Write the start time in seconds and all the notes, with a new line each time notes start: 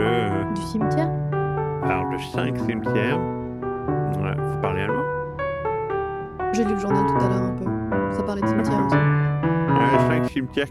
Already playing: E3
0.06 F#4
0.31 E4
0.81 D3 F#4
1.32 G4
1.57 A4
1.82 C#3 F#4
2.34 B2
2.60 A2
2.86 B2 B4
3.11 A4
3.62 G4
3.88 D3 F#4
4.38 G4
4.64 A4
4.89 B4
5.39 C#5
5.65 A4
5.90 G4
6.40 F#4
6.65 G4
6.90 C#3 A4
7.15 B2
7.66 A2
7.91 G2 B4
8.42 A2 C#5
8.67 C#3
8.92 D3 D5
9.43 E3
9.68 C#3
9.93 B2 E5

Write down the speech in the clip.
euh, du cimetière? alors de cinq cimetières. Vous parlez allemand? J'ai lu le journal tout à l'heure un peu. Ça parlait de cimetière aussi. ouais, Cinq cimetières